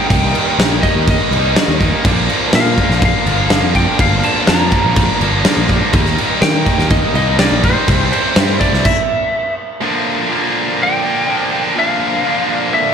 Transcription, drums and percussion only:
0.10 kick, crash
0.35 crash
0.60 snare, crash
0.83 kick, crash
1.07 kick, crash
1.32 crash
1.56 snare, crash
1.81 kick, crash
2.05 kick, crash
2.29 crash
2.53 snare, crash
2.78 kick, crash
2.91 snare
3.02 kick, crash
3.27 crash
3.50 snare, crash
3.75 kick, crash
3.99 kick, crash
4.23 crash
4.47 snare, crash
4.71 kick, crash
4.96 kick, crash
5.21 crash
5.45 snare, crash
5.69 kick, crash
5.93 kick, crash
6.06 snare
6.18 crash
6.42 snare, crash
6.66 kick, crash
6.79 snare
6.90 kick, crash
7.15 crash
7.39 snare, crash
7.63 kick, crash
7.88 kick, crash
8.13 crash
8.36 snare, crash
8.60 kick, crash
8.74 snare
8.85 kick, crash

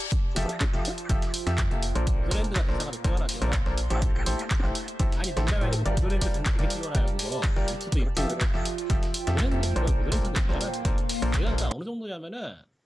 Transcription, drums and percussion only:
0.00 closed hi-hat
0.12 kick, closed hi-hat
0.36 snare, closed hi-hat, open hi-hat
0.49 closed hi-hat
0.60 kick, snare, clap, closed hi-hat
0.74 snare
0.85 closed hi-hat, open hi-hat
0.98 closed hi-hat
1.09 kick, closed hi-hat
1.22 snare, closed hi-hat
1.34 closed hi-hat, open hi-hat
1.47 snare, closed hi-hat
1.58 kick, snare, clap, closed hi-hat
1.71 closed hi-hat
1.82 closed hi-hat, open hi-hat
1.95 closed hi-hat
2.07 kick, closed hi-hat
2.31 kick, snare, closed hi-hat, open hi-hat
2.44 closed hi-hat
2.55 kick, snare, clap, closed hi-hat
2.69 snare
2.80 closed hi-hat, open hi-hat
2.93 closed hi-hat
3.04 kick, closed hi-hat
3.17 closed hi-hat
3.29 snare, open hi-hat
3.42 closed hi-hat
3.53 kick, snare, clap, closed hi-hat
3.66 snare
3.78 closed hi-hat, open hi-hat
3.90 closed hi-hat
4.02 kick, closed hi-hat
4.26 snare, closed hi-hat, open hi-hat
4.39 closed hi-hat
4.50 kick, snare, clap, closed hi-hat
4.64 snare
4.75 closed hi-hat, open hi-hat
4.88 closed hi-hat
5.00 kick, closed hi-hat
5.12 snare, closed hi-hat
5.24 closed hi-hat, open hi-hat
5.37 snare, closed hi-hat
5.48 kick, snare, clap, closed hi-hat
5.61 closed hi-hat
5.73 closed hi-hat, open hi-hat
5.86 closed hi-hat
5.97 kick, closed hi-hat
6.10 closed hi-hat
6.21 kick, snare, closed hi-hat, open hi-hat
6.34 closed hi-hat
6.46 kick, snare, clap, closed hi-hat
6.59 snare, closed hi-hat
6.70 closed hi-hat, open hi-hat
6.83 closed hi-hat
6.95 kick, closed hi-hat
7.08 closed hi-hat
7.19 snare, open hi-hat
7.32 closed hi-hat
7.43 kick, snare, clap, closed hi-hat
7.56 snare
7.68 closed hi-hat, open hi-hat
7.81 closed hi-hat
7.92 kick, closed hi-hat
8.17 snare, closed hi-hat, open hi-hat
8.30 closed hi-hat
8.41 kick, snare, clap, closed hi-hat
8.54 snare
8.65 closed hi-hat, open hi-hat
8.78 closed hi-hat
8.90 kick, closed hi-hat
9.03 snare, closed hi-hat
9.14 closed hi-hat, open hi-hat
9.27 snare, closed hi-hat
9.38 kick, snare, clap, closed hi-hat
9.52 closed hi-hat
9.63 closed hi-hat, open hi-hat
9.76 closed hi-hat
9.87 kick, closed hi-hat
10.12 kick, snare, closed hi-hat, open hi-hat
10.25 closed hi-hat
10.36 kick, snare, clap, closed hi-hat
10.49 snare
10.61 closed hi-hat, open hi-hat
10.74 closed hi-hat
10.85 kick, closed hi-hat
10.98 closed hi-hat
11.09 snare, open hi-hat
11.22 closed hi-hat
11.34 kick, snare, clap, closed hi-hat
11.47 snare
11.58 closed hi-hat, open hi-hat

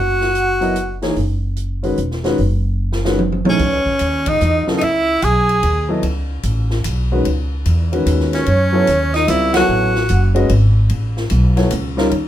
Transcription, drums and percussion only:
0.21 snare
0.35 closed hi-hat
0.61 open hi-hat
0.76 closed hi-hat
1.02 snare, open hi-hat
1.16 open hi-hat
1.57 closed hi-hat
1.83 open hi-hat
1.97 closed hi-hat
2.11 snare
2.24 snare, open hi-hat
2.38 open hi-hat
2.92 snare
3.05 snare
3.19 high tom
3.32 high tom
3.45 high tom
3.59 kick, crash
3.86 kick
3.99 hi-hat pedal, ride
4.26 kick, ride
4.40 hi-hat pedal
4.68 snare
4.81 ride
5.22 hi-hat pedal, ride
5.49 ride
5.63 ride
6.03 ride
6.43 hi-hat pedal, ride
6.71 snare
6.84 hi-hat pedal, ride
7.25 ride
7.66 hi-hat pedal, ride
7.93 ride
8.06 hi-hat pedal, ride
8.20 snare
8.33 snare, ride
8.46 ride
8.87 hi-hat pedal, ride
9.14 snare, ride
9.28 hi-hat pedal, ride
9.54 snare, ride
9.95 snare
10.09 hi-hat pedal, ride
10.36 ride
10.49 ride
10.89 ride
11.17 snare
11.30 hi-hat pedal, ride
11.57 snare, ride
11.71 hi-hat pedal, ride
11.98 snare
12.11 ride

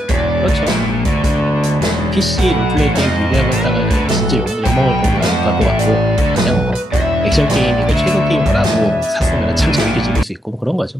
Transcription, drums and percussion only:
0.09 kick, closed hi-hat
0.48 kick, closed hi-hat
0.66 snare, closed hi-hat
1.05 kick, closed hi-hat
1.24 kick, closed hi-hat
1.63 closed hi-hat
1.82 snare, closed hi-hat
2.20 closed hi-hat
2.38 kick, closed hi-hat
2.77 kick, closed hi-hat
2.95 snare, closed hi-hat
3.34 kick, closed hi-hat
3.52 closed hi-hat
3.91 kick, closed hi-hat
4.08 snare, closed hi-hat
4.47 closed hi-hat
4.65 kick, closed hi-hat
5.04 kick, closed hi-hat
5.22 snare, closed hi-hat
5.61 kick, closed hi-hat
5.79 closed hi-hat
6.18 kick, closed hi-hat
6.36 snare, closed hi-hat
6.75 closed hi-hat
6.93 kick, closed hi-hat
7.31 kick, closed hi-hat
7.50 snare, closed hi-hat
7.88 kick, closed hi-hat
8.07 closed hi-hat
8.46 kick, closed hi-hat
8.64 snare, closed hi-hat
9.02 closed hi-hat
9.21 kick, closed hi-hat
9.59 kick, closed hi-hat
9.76 snare, closed hi-hat
10.15 kick, closed hi-hat

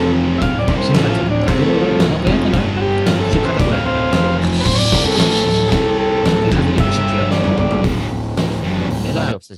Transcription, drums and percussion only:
0.42 kick, crash
0.68 kick
0.94 snare, crash
1.48 kick, crash
2.00 snare, crash
2.27 kick
2.54 kick, crash
3.06 snare, crash
3.33 kick
3.60 kick, crash
4.12 snare, crash
4.66 kick, crash
4.92 kick
5.19 snare, crash
5.72 kick, crash
6.25 snare, crash
6.52 kick
6.78 kick, crash
7.31 snare
7.44 high tom
7.58 mid tom
7.71 floor tom
7.84 kick, open hi-hat
8.37 snare, open hi-hat
8.90 open hi-hat

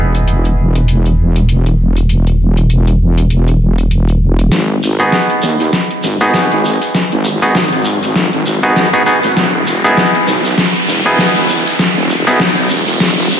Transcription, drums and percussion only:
0.15 closed hi-hat
0.28 closed hi-hat
0.45 closed hi-hat
0.75 closed hi-hat
0.88 closed hi-hat
1.06 closed hi-hat
1.36 closed hi-hat
1.49 closed hi-hat
1.66 closed hi-hat
1.97 closed hi-hat
2.09 closed hi-hat
2.27 closed hi-hat
2.57 closed hi-hat
2.70 closed hi-hat
2.87 closed hi-hat
3.18 closed hi-hat
3.30 closed hi-hat
3.48 closed hi-hat
3.78 closed hi-hat
3.91 closed hi-hat
4.09 closed hi-hat
4.39 closed hi-hat
4.52 snare, closed hi-hat, shekere
4.83 shekere
4.99 closed hi-hat, shekere
5.12 snare, closed hi-hat, shekere
5.30 closed hi-hat
5.42 shekere
5.60 closed hi-hat, shekere
5.73 snare, closed hi-hat, shekere
5.91 closed hi-hat
6.03 shekere
6.21 closed hi-hat, shekere
6.34 snare, closed hi-hat, shekere
6.51 closed hi-hat
6.65 shekere
6.82 closed hi-hat, shekere
6.95 snare, closed hi-hat, shekere
7.12 closed hi-hat
7.24 shekere
7.42 closed hi-hat, shekere
7.55 snare, closed hi-hat, shekere
7.59 closed hi-hat
7.64 closed hi-hat
7.68 closed hi-hat
7.73 closed hi-hat
7.76 closed hi-hat
7.79 closed hi-hat
7.82 closed hi-hat, shekere
8.03 closed hi-hat, shekere
8.16 snare, closed hi-hat, shekere
8.33 closed hi-hat
8.46 shekere
8.63 closed hi-hat, shekere
8.76 snare, closed hi-hat, shekere
8.94 closed hi-hat
9.07 shekere
9.23 closed hi-hat, shekere
9.37 snare, closed hi-hat, shekere
9.67 shekere
9.85 closed hi-hat, shekere
9.97 snare, closed hi-hat, shekere
10.15 closed hi-hat
10.28 shekere
10.45 closed hi-hat, shekere
10.57 snare, closed hi-hat, shekere
10.75 closed hi-hat
10.89 shekere
11.06 closed hi-hat, shekere
11.19 snare, closed hi-hat, shekere
11.36 closed hi-hat
11.49 shekere
11.66 closed hi-hat, shekere
11.79 snare, closed hi-hat, shekere
12.10 shekere
12.27 closed hi-hat, shekere
12.40 snare, closed hi-hat, shekere
12.57 closed hi-hat
12.70 shekere
12.88 closed hi-hat, shekere
13.00 snare, closed hi-hat, shekere
13.18 closed hi-hat
13.31 shekere

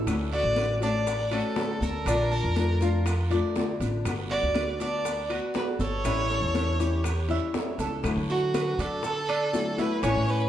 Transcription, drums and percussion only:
0.07 high bongo, high conga, high timbale, long guiro, claves, maracas
0.32 high conga, high timbale, maracas
0.56 high bongo, high conga, high timbale, low timbale, short guiro, claves, maracas
0.82 high conga, high timbale, short guiro, maracas
1.07 high bongo, high conga, high timbale, long guiro, maracas
1.32 high conga, high timbale, claves, maracas
1.56 high bongo, low bongo, high conga, high timbale, low timbale, short guiro, maracas
1.82 high conga, short guiro, maracas
2.06 high bongo, high conga, high timbale, long guiro, claves, maracas
2.32 high bongo, high conga, maracas
2.56 high bongo, high conga, high timbale, low timbale, short guiro, maracas
2.81 high bongo, high conga, short guiro, maracas
3.06 high bongo, high conga, high timbale, long guiro, claves, maracas
3.31 high conga, high timbale, maracas
3.56 high bongo, low bongo, high conga, low timbale, short guiro, maracas
3.81 high bongo, high conga, high timbale, short guiro, maracas
4.05 high bongo, high conga, high timbale, long guiro, claves, maracas
4.30 high conga, high timbale, maracas
4.54 high bongo, high conga, high timbale, low timbale, short guiro, claves, maracas
4.80 high conga, high timbale, short guiro, maracas
5.05 high bongo, high conga, high timbale, long guiro, maracas
5.30 high conga, high timbale, claves, maracas
5.54 high bongo, low bongo, high conga, high timbale, low timbale, short guiro, maracas
5.80 high conga, short guiro, maracas
6.04 high bongo, high conga, high timbale, long guiro, claves, maracas
6.30 high bongo, high conga, maracas
6.55 high bongo, high conga, high timbale, low timbale, short guiro, maracas
6.79 high bongo, high conga, short guiro, maracas
7.04 high bongo, high conga, high timbale, long guiro, claves, maracas
7.29 high conga, high timbale, maracas
7.54 high bongo, low bongo, high conga, low timbale, short guiro, maracas
7.79 high bongo, high conga, high timbale, short guiro, maracas
8.04 high bongo, high conga, high timbale, long guiro, claves, maracas
8.29 high bongo, high conga, maracas
8.54 high bongo, high conga, high timbale, short guiro, claves, maracas
8.79 high bongo, high conga, high timbale, short guiro, maracas
9.03 high bongo, high conga, long guiro, maracas
9.29 high conga, high timbale, claves, maracas
9.53 high bongo, low bongo, high conga, short guiro, maracas
9.78 high bongo, high conga, high timbale, short guiro, maracas
10.03 high bongo, high timbale, long guiro, claves, maracas
10.28 high bongo, high conga, maracas

